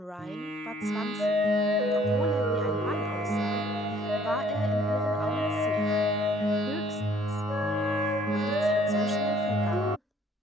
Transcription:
0.18 tanpura D#3
0.81 tanpura G#3
1.19 native american-style wooden flute D#5
1.44 tanpura G#3
1.80 native american-style wooden flute B4
2.04 tanpura G#2
2.43 native american-style wooden flute A#4
2.59 native american-style wooden flute G#4
2.67 tanpura D#3, native american-style wooden flute G#4 A#4
2.81 native american-style wooden flute F#4
2.93 native american-style wooden flute F5
3.28 tanpura G#3
3.91 tanpura G#3
4.09 native american-style wooden flute D#5
4.16 native american-style wooden flute F5
4.25 native american-style wooden flute D#5
4.34 native american-style wooden flute F5
4.43 native american-style wooden flute D#5
4.50 native american-style wooden flute F5
4.54 tanpura G#2
4.59 native american-style wooden flute D#5
4.65 native american-style wooden flute F5
4.72 native american-style wooden flute D#5
4.80 native american-style wooden flute F5
4.88 native american-style wooden flute D#5
4.96 native american-style wooden flute F5
5.06 native american-style wooden flute D#5
5.13 native american-style wooden flute F5
5.17 tanpura D#3
5.22 native american-style wooden flute D#5
5.28 native american-style wooden flute F5
5.38 native american-style wooden flute D#5
5.47 native american-style wooden flute F5
5.54 native american-style wooden flute D#5
5.76 tanpura G#3
6.40 tanpura G#3
7.00 tanpura G#2
7.48 native american-style wooden flute C#5
7.62 tanpura D#3
8.26 tanpura G#3
8.45 native american-style wooden flute D#5
8.88 tanpura G#3
8.92 native american-style wooden flute F5
9.49 tanpura G#2
9.72 native american-style wooden flute F#4

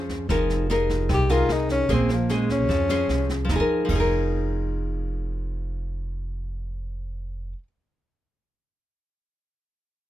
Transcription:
Already playing: upright bass F2, nylon-string guitar F3 C#4 G#4 C5
0.09 kick, snare
0.29 upright bass F1, nylon-string guitar F3 D#4 G#4 A#4, kick, cross-stick, snare
0.50 snare
0.70 nylon-string guitar D#4 G#4 A#4, snare
0.89 kick, snare
1.09 upright bass C2, nylon-string guitar C3, kick, cross-stick, snare
1.13 tenor saxophone G4
1.30 nylon-string guitar D#4 G#4 A#4, tenor saxophone F4, snare
1.49 upright bass C2, cross-stick, snare
1.53 tenor saxophone D#4
1.69 tenor saxophone C#4, kick, snare
1.89 upright bass A#1, nylon-string guitar A#3 C#4 G#4 C5, kick, snare
1.93 tenor saxophone C4
2.09 tenor saxophone F3, cross-stick, snare
2.29 nylon-string guitar C#4 G#4 C5, snare
2.34 tenor saxophone G#3
2.49 tenor saxophone C#4, kick, snare
2.69 upright bass F2, nylon-string guitar F3, kick, snare
2.89 nylon-string guitar C#4 G#4 C5, cross-stick, snare
3.09 upright bass C2, snare
3.29 kick, snare
3.45 nylon-string guitar F3
3.49 upright bass F1, nylon-string guitar D#4, kick, snare
3.56 nylon-string guitar G#4
3.60 nylon-string guitar A#4
3.85 nylon-string guitar F3, crash
3.89 upright bass F1, nylon-string guitar D#4, kick
3.95 nylon-string guitar G#4
4.00 nylon-string guitar A#4

